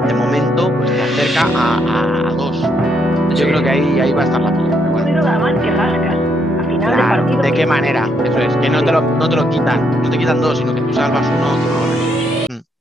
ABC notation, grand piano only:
X:1
M:4/4
L:1/8
Q:"Swing 16ths" 1/4=173
K:Em
V:1 name="Grand piano"
[B,,A,^CDF]6- [B,,A,CDF] z | [E,,G,B,DF]6- [E,,G,B,DF] [E,,G,B,DF] | [E,,G,B,DF]6- [E,,G,B,DF] [E,,G,B,DF] | [E,,G,B,DF]6- [E,,G,B,DF] [E,,G,B,DF] |
[E,,G,B,DF]6- [E,,G,B,DF] z | [B,,A,^CDF]6- [B,,A,CDF] [B,,A,CDF] | [B,,A,^CDF]6- [B,,A,CDF] [B,,A,CDF] | [B,,A,^CDF]6- [B,,A,CDF] [B,,A,CDF] |
[B,,A,^CDF]6 z2 |]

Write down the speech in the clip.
de momento pues te acerca a, a- a dos. Yo Sí. creo que ahí, ahí va a estar la pelea. Pero Un bueno, puntito que además que rascas a final de claro, partido. ¿de que- qué manera? Eso es, que no, Sí. te lo, no te lo quitan. No te quitan dos, sino que tú salvas uno a última hora. Eso es. Mm.